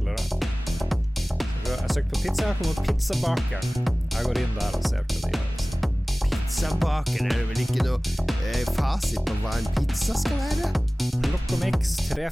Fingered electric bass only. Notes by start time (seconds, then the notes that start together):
Already playing: E2
0.18 E1
0.31 E1
0.42 E2
0.67 E1
0.80 E1
1.16 E1
1.29 E1
1.65 E1
1.79 E1
1.90 F#2
2.15 F#1
2.28 F#1
2.64 F#1
2.77 F#1
3.13 B2
3.26 B2
3.37 B1
3.62 B2
3.75 B2
3.87 E2
4.11 E1
4.24 E1
4.60 E1
4.73 E1
4.85 E2
5.09 E1
5.23 E1
5.59 E1
5.72 E1
5.83 F#2
6.08 F#1
6.21 F#1
6.32 F#2
6.57 F#1
6.70 F#1
7.07 B2
7.20 B2
7.31 B1
7.56 B2
7.69 B2
7.80 E2
8.05 E1
8.18 E1
8.54 E1
8.67 E1
8.78 E2
9.03 E1
9.16 E1
9.52 E1
9.65 E1
9.77 F#2
10.01 F#1
10.14 F#1
10.50 F#1
10.63 F#1
11.00 B2
11.13 B2
11.24 B1
11.49 B2
11.62 B2
11.73 E2
11.98 E1
12.11 E1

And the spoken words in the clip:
eller annet. Skal vi se, jeg søkte på pizza, kom på Pizzabakeren. Jeg går inn der og ser hva de har å si. Pizzabakeren er det vel ikke noe eh, fasit på hva en pizza skal være? Plukk og miks, tre